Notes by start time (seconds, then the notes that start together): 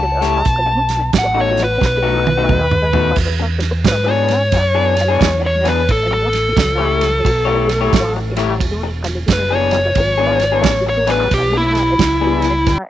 Already playing: C#2 A5
0.00 muted clean electric guitar stroke
0.21 A3 E4 G4 C#5, snare, closed hi-hat
0.45 B1, kick, closed hi-hat
0.66 muted clean electric guitar stroke
0.89 snare, closed hi-hat
1.13 A1, kick, snare, closed hi-hat
1.18 F#5
1.34 B2 A3 D#4 F#4
1.41 C#5
1.57 snare, closed hi-hat
1.64 B4
1.81 B1, muted clean electric guitar stroke, kick, snare
1.86 B4
2.03 B2 A3 D#4 F#4
2.25 muted clean electric guitar stroke, high tom
2.37 B2 A3 D#4 F#4
2.49 D#2, kick, mid tom
2.71 muted clean electric guitar stroke, mid tom
2.93 B2 A3 D#4 F#4, floor tom
3.16 E2, kick, snare, crash
3.40 muted clean electric guitar stroke
3.60 snare, ride
3.84 G#2 B4, kick, snare, ride
4.06 E3 B3 D4 G#4
4.11 C#5
4.28 snare, ride
4.52 F#2, muted clean electric guitar stroke, kick, snare, ride
4.75 E3 B3 D4 G#4
4.97 muted clean electric guitar stroke, snare, ride
5.08 E3 B3 D4 G#4
5.21 E2, kick, snare, ride
5.42 muted clean electric guitar stroke
5.46 C#5
5.64 E3 B3 D4 G#4, snare, ride
5.69 B4
5.89 A1 A4, kick, ride
6.11 A4, muted clean electric guitar stroke
6.33 snare, ride
6.57 C#2, kick, snare, ride
6.78 A3 E4 G4 C#5
7.01 snare, ride
7.25 B1, muted clean electric guitar stroke, kick, ride
7.45 A3 E4 G4 C#5
7.69 muted clean electric guitar stroke, snare, ride
7.81 A3 E4 G4 C#5
7.93 A1, kick, snare, ride
8.16 muted clean electric guitar stroke
8.37 A3 E4 G4 C#5, snare, ride
8.60 E1, kick, ride
8.83 muted clean electric guitar stroke
9.04 snare, ride
9.28 F#1, kick, snare, ride
9.33 B4
9.51 E3 B3 D4 G#4
9.55 C#5
9.71 snare, ride
9.95 G#1, muted clean electric guitar stroke, kick, ride
10.18 E3 B3 D4 G#4
10.39 muted clean electric guitar stroke, snare, ride
10.52 E3 B3 D4 G#4
10.63 A1, kick, snare, ride
10.87 C#5, muted clean electric guitar stroke
11.07 E3 B3 D4 G#4, snare, ride
11.11 B4
11.31 B1 G4, kick, snare, ride
11.53 E4, muted clean electric guitar stroke
11.75 snare, ride
11.99 C#2, kick, snare, ride
12.21 E3 B3 D4 G#4
12.42 snare, ride
12.66 D2, muted clean electric guitar stroke, kick, snare, ride